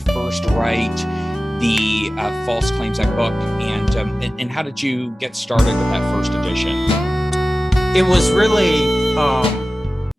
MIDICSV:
0, 0, Header, 1, 5, 480
1, 0, Start_track
1, 0, Key_signature, 2, "minor"
1, 0, Tempo, 851064
1, 272, Time_signature, 6, 3, 24, 8
1, 5704, End_track
2, 0, Start_track
2, 0, Title_t, "Tenor saxophone"
2, 0, Program_c, 0, 66
2, 48, Note_on_c, 0, 74, 106
2, 264, Note_off_c, 0, 74, 0
2, 283, Note_on_c, 0, 66, 82
2, 763, Note_on_c, 0, 67, 89
2, 772, Note_off_c, 0, 66, 0
2, 998, Note_off_c, 0, 67, 0
2, 1003, Note_on_c, 0, 64, 77
2, 1222, Note_off_c, 0, 64, 0
2, 1245, Note_on_c, 0, 66, 91
2, 1462, Note_off_c, 0, 66, 0
2, 1480, Note_on_c, 0, 67, 86
2, 1700, Note_off_c, 0, 67, 0
2, 1715, Note_on_c, 0, 67, 86
2, 2651, Note_off_c, 0, 67, 0
2, 3179, Note_on_c, 0, 62, 85
2, 3660, Note_on_c, 0, 64, 86
2, 3668, Note_off_c, 0, 62, 0
2, 3897, Note_on_c, 0, 66, 94
2, 3905, Note_off_c, 0, 64, 0
2, 4122, Note_off_c, 0, 66, 0
2, 4125, Note_on_c, 0, 66, 87
2, 4343, Note_off_c, 0, 66, 0
2, 4374, Note_on_c, 0, 66, 105
2, 4611, Note_on_c, 0, 69, 108
2, 4619, Note_off_c, 0, 66, 0
2, 5704, Note_off_c, 0, 69, 0
2, 5704, End_track
3, 0, Start_track
3, 0, Title_t, "Grand piano"
3, 0, Program_c, 1, 0
3, 0, Control_c, 1, 64, 127
3, 0, Note_on_c, 1, 47, 56
3, 0, Note_on_c, 1, 59, 53
3, 0, Note_on_c, 1, 62, 55
3, 0, Note_on_c, 1, 66, 63
3, 240, Note_off_c, 1, 47, 0
3, 246, Note_on_c, 1, 52, 51
3, 251, Note_off_c, 1, 59, 0
3, 261, Note_off_c, 1, 62, 0
3, 269, Note_on_c, 1, 62, 54
3, 272, Note_off_c, 1, 66, 0
3, 280, Control_c, 1, 64, 0
3, 291, Note_on_c, 1, 78, 53
3, 312, Note_on_c, 1, 55, 57
3, 373, Control_c, 1, 64, 127
3, 1677, Note_off_c, 1, 52, 0
3, 1688, Note_off_c, 1, 62, 0
3, 1690, Note_on_c, 1, 45, 54
3, 1699, Note_off_c, 1, 78, 0
3, 1704, Note_off_c, 1, 55, 0
3, 1712, Note_on_c, 1, 55, 51
3, 1720, Control_c, 1, 64, 0
3, 1732, Note_on_c, 1, 61, 55
3, 1752, Note_on_c, 1, 71, 64
3, 1816, Control_c, 1, 64, 127
3, 3119, Note_off_c, 1, 45, 0
3, 3126, Note_on_c, 1, 47, 65
3, 3130, Note_off_c, 1, 55, 0
3, 3140, Note_off_c, 1, 61, 0
3, 3145, Note_on_c, 1, 59, 61
3, 3150, Note_off_c, 1, 71, 0
3, 3159, Control_c, 1, 64, 0
3, 3168, Note_on_c, 1, 62, 52
3, 3187, Note_on_c, 1, 69, 70
3, 3261, Control_c, 1, 64, 127
3, 4557, Note_off_c, 1, 47, 0
3, 4566, Note_off_c, 1, 59, 0
3, 4576, Note_on_c, 1, 47, 68
3, 4578, Note_off_c, 1, 62, 0
3, 4587, Note_off_c, 1, 69, 0
3, 4594, Note_on_c, 1, 59, 60
3, 4616, Note_on_c, 1, 62, 57
3, 4639, Note_on_c, 1, 69, 69
3, 5704, Note_off_c, 1, 47, 0
3, 5704, Note_off_c, 1, 59, 0
3, 5704, Note_off_c, 1, 62, 0
3, 5704, Note_off_c, 1, 69, 0
3, 5704, End_track
4, 0, Start_track
4, 0, Title_t, "Fretless electric bass"
4, 0, Program_c, 2, 35
4, 37, Note_on_c, 2, 41, 74
4, 252, Note_off_c, 2, 41, 0
4, 273, Note_on_c, 2, 40, 94
4, 753, Note_off_c, 2, 40, 0
4, 753, Note_on_c, 2, 38, 80
4, 1450, Note_off_c, 2, 38, 0
4, 1476, Note_on_c, 2, 34, 75
4, 1692, Note_off_c, 2, 34, 0
4, 1715, Note_on_c, 2, 33, 107
4, 2171, Note_off_c, 2, 33, 0
4, 2191, Note_on_c, 2, 35, 73
4, 2420, Note_off_c, 2, 35, 0
4, 3153, Note_on_c, 2, 35, 110
4, 3850, Note_off_c, 2, 35, 0
4, 3875, Note_on_c, 2, 38, 86
4, 4331, Note_off_c, 2, 38, 0
4, 4357, Note_on_c, 2, 36, 97
4, 4572, Note_off_c, 2, 36, 0
4, 4596, Note_on_c, 2, 35, 114
4, 5532, Note_off_c, 2, 35, 0
4, 5552, Note_on_c, 2, 30, 94
4, 5704, Note_off_c, 2, 30, 0
4, 5704, End_track
5, 0, Start_track
5, 0, Title_t, "Drums"
5, 33, Note_on_c, 9, 42, 45
5, 35, Note_on_c, 9, 36, 78
5, 90, Note_off_c, 9, 42, 0
5, 92, Note_off_c, 9, 36, 0
5, 271, Note_on_c, 9, 36, 97
5, 272, Note_on_c, 9, 42, 61
5, 328, Note_off_c, 9, 36, 0
5, 328, Note_off_c, 9, 42, 0
5, 513, Note_on_c, 9, 42, 51
5, 570, Note_off_c, 9, 42, 0
5, 752, Note_on_c, 9, 42, 39
5, 808, Note_off_c, 9, 42, 0
5, 992, Note_on_c, 9, 42, 70
5, 1002, Note_on_c, 9, 26, 98
5, 1049, Note_off_c, 9, 42, 0
5, 1058, Note_off_c, 9, 26, 0
5, 1232, Note_on_c, 9, 42, 40
5, 1288, Note_off_c, 9, 42, 0
5, 1470, Note_on_c, 9, 42, 44
5, 1473, Note_on_c, 9, 36, 82
5, 1527, Note_off_c, 9, 42, 0
5, 1530, Note_off_c, 9, 36, 0
5, 1709, Note_on_c, 9, 42, 58
5, 1711, Note_on_c, 9, 36, 96
5, 1766, Note_off_c, 9, 42, 0
5, 1767, Note_off_c, 9, 36, 0
5, 1951, Note_on_c, 9, 42, 52
5, 2007, Note_off_c, 9, 42, 0
5, 2187, Note_on_c, 9, 36, 93
5, 2193, Note_on_c, 9, 42, 42
5, 2244, Note_off_c, 9, 36, 0
5, 2249, Note_off_c, 9, 42, 0
5, 3152, Note_on_c, 9, 36, 101
5, 3153, Note_on_c, 9, 49, 87
5, 3208, Note_off_c, 9, 36, 0
5, 3209, Note_off_c, 9, 49, 0
5, 3636, Note_on_c, 9, 42, 59
5, 3692, Note_off_c, 9, 42, 0
5, 3875, Note_on_c, 9, 42, 79
5, 3885, Note_on_c, 9, 38, 113
5, 3932, Note_off_c, 9, 42, 0
5, 3941, Note_off_c, 9, 38, 0
5, 4352, Note_on_c, 9, 42, 73
5, 4355, Note_on_c, 9, 36, 99
5, 4408, Note_off_c, 9, 42, 0
5, 4412, Note_off_c, 9, 36, 0
5, 4591, Note_on_c, 9, 42, 72
5, 4592, Note_on_c, 9, 36, 96
5, 4647, Note_off_c, 9, 42, 0
5, 4648, Note_off_c, 9, 36, 0
5, 5070, Note_on_c, 9, 42, 60
5, 5127, Note_off_c, 9, 42, 0
5, 5312, Note_on_c, 9, 42, 80
5, 5321, Note_on_c, 9, 38, 108
5, 5368, Note_off_c, 9, 42, 0
5, 5378, Note_off_c, 9, 38, 0
5, 5704, End_track
0, 0, End_of_file